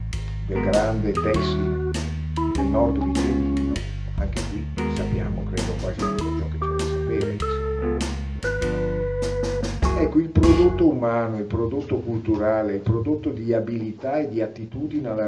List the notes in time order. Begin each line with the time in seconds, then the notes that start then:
Already playing: A1
0.13 G#1, kick, ride
0.55 G#3 B3 F#4 A#4
0.73 snare, hi-hat pedal, ride
1.14 E2 G#4, ride
1.34 D#2 D#3 G3 C#4 E4 F#4, kick, ride
1.94 snare, hi-hat pedal, ride
2.36 E4, ride
2.55 C#2 C#4, kick, ride
3.01 C#4
3.15 G#3 B3 F4, snare, hi-hat pedal, ride
3.57 ride
3.75 G1, kick, ride
4.18 kick
4.36 snare, hi-hat pedal, ride
4.56 D2
4.76 D#2 G#3 B3 F#4 A#4, ride
4.96 G#1, kick, ride
5.57 snare, hi-hat pedal, ride
5.78 snare
5.98 G#1 D#3 G3 C#4 E4, snare, ride
6.03 G#4
6.18 D#2 E4, kick, ride
6.62 G4
6.79 snare, hi-hat pedal, ride
7.20 G#2 A#4, ride
7.40 C#2 A4, kick, ride
7.82 G#3 B3 F4
8.00 snare, hi-hat pedal, ride
8.43 G#1 B4, snare, ride
8.61 G1 F3 B3 D4, kick, ride
9.22 snare, hi-hat pedal
9.43 snare
9.63 snare
9.82 F#1 F#3 A#3 E4 F#4 G#4, kick, snare
10.43 F#1 F#3 A#3 E4 F#4 G#4, kick, snare, crash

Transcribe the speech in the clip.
del grande tessile del nord vicentino, anche qui sappiamo, credo, quasi tutto ciò che c'è da sapere, insomma. No? Ecco, il prodotto umano, il prodotto culturale, il prodotto di abilità e di attitudine alla